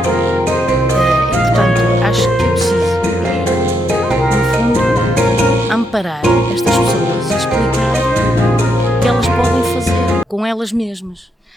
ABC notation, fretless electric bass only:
X:1
M:4/4
L:1/8
Q:1/4=140
K:Fm
V:1 name="Fretless electric bass" clef=bass
F,,3 C,,3 B,,,2- | B,,,3 F,,3 F,,2- | F,,3 C,,3 B,,,2 | B,,, B,,, z3 B,,, z B,,, |
z3 C,,3 B,,,2- | B,,,3 F,,3 F,,2 |]